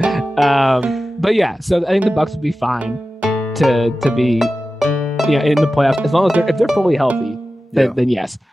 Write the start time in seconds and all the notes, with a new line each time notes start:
0.03 A3 G4
0.42 A4
0.83 A#3
2.02 A3
2.81 A3
3.23 A2 A3 A4
3.63 A#4
4.03 A#3 D5
4.41 E5
4.82 D3 D5
5.19 E5
5.24 A3
5.57 D5
5.92 E5
5.98 A3
6.30 E5
6.34 A3
6.69 D5
7.10 A#3